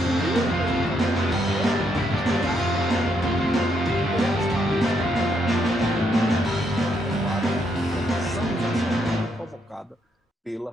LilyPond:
<<
  \new Staff \with { instrumentName = "Lead electric guitar" } { \time 4/4 \key f \lydian \tempo 4 = 186 <c' c''>8 <c' c''>4 <f' f''>4 r4 <b b'>8~ | <b b'>4 <d' d''>8 <d' d''>8 <e' e''>8 <d' d''>8 <d' d''>8 <f' f''>8~ | <f' f''>8 <f' f''>2. <f' f''>8~ | <f' f''>4 <g' g''>8 <a' a''>8 <g' g''>4 <d' d''>8 <f' f''>8~ |
<f' f''>8 <f' f''>8 <d' d''>8 <c' c''>4 r4. | r1 | r1 | r1 | }
  \new Staff \with { instrumentName = "Overdriven electric guitar" } { \clef bass \time 4/4 \key f \lydian <f, c f>8 <f, c f>8 <f, c f>8 <f, c f>8 <f, c f>8 <f, c f>8 <f, c f>8 <f, c f>8 | <g, d g>8 <g, d g>8 <g, d g>8 <g, d g>8 <g, d g>8 <g, d g>8 <g, d g>8 <f, c f>8 | <f, c f>8 <f, c f>8 <f, c f>8 <f, c f>8 <f, c f>8 <f, c f>8 <f, c f>8 <f, c f>8 | <g, d g>8 <g, d g>8 <g, d g>8 <g, d g>8 <g, d g>8 <g, d g>8 <g, d g>8 <f, c f>8 |
<f, c f>8 <f, c f>8 <f, c f>8 <f, c f>8 <a, e a>8 <a, e a>8 <a, e a>8 <a, e a>8 | <g, d g>8 <g, d g>8 <g, d g>8 <g, d g>8 <g, d g>8 <g, d g>8 <g, d g>8 <f, c f>8 | <f, c f>8 <f, c f>8 <f, c f>8 <f, c f>8 <f, c f>8 <f, c f>8 <f, c f>8 <f, c f>8 | <a, e a>8 r2. r8 | }
  \new Staff \with { instrumentName = "Overdriven electric guitar" } { \clef bass \time 4/4 \key f \lydian <f, c f>8 <f, c f>8 <f, c f>8 <f, c f>8 <f, c f>8 <f, c f>8 <f, c f>8 <f, c f>8 | <g, d g>8 <g, d g>8 <g, d g>8 <g, d g>8 <g, d g>8 <g, d g>8 <g, d g>8 <f, c f>8 | <f, c f>8 <f, c f>8 <f, c f>8 <f, c f>8 <f, c f>8 <f, c f>8 <f, c f>8 <f, c f>8 | <g, d g>8 <g, d g>8 <g, d g>8 <g, d g>8 <g, d g>8 <g, d g>8 <g, d g>8 <f, c f>8 |
<f, c f>8 <f, c f>8 <f, c f>8 <f, c f>8 <a, e a>8 <a, e a>8 <a, e a>8 <a, e a>8 | r1 | r1 | r1 | }
  \new Staff \with { instrumentName = "Picked electric bass" } { \clef bass \time 4/4 \key f \lydian f,,8 f,,8 f,,8 f,,8 f,,8 d,8 f,8 f,,8 | g,,8 g,,8 g,,4 g,,8 g,,8 g,,8 f,,8 | f,,8 f,,8 f,,8 f,,8 f,,8 d,8 f,8 f,,8 | g,,8 g,,8 g,,4 g,,8 g,,8 g,,8 f,,8 |
f,,8 f,,8 f,,8 b,,8 a,,8 g,8 a,8 fis,,8 | g,,8 g,,8 g,,4 d,8 g,,8 g,,8 f,,8 | f,,4 f,,4 c,8 a,,8 f,,8 a,,8 | a,,8 r2. r8 | }
  \new DrumStaff \with { instrumentName = "Drums" } \drummode { \time 4/4 cymc4 <cymc sn>8 bd8 <cymc bd>8 bd8 <cymc sn>8 sn8 | <cymc bd>4 <cymc sn>8 bd8 <cymc bd>8 bd8 <cymc sn>8 <cymc bd>8 | cymc4 <cymc sn>8 bd8 <cymc bd>8 bd8 <cymc sn>4 | <cymc bd>4 <cymc sn>8 bd8 <cymc bd>8 bd8 <cymc sn>8 bd8 |
sn4 sn8 sn8 <bd sn>4 sn8 sn8 | <cymc bd>8 <hho bd>8 <hho sn>8 <hho bd>8 <hho bd>8 hho8 <hho sn>8 <hho bd>8 | hho8 <hho bd>8 <hho sn>8 <hho bd>8 <bd sn>8 sn8 sn8 sn8 | <cymc bd sn>4 r4 r4 r4 | }
>>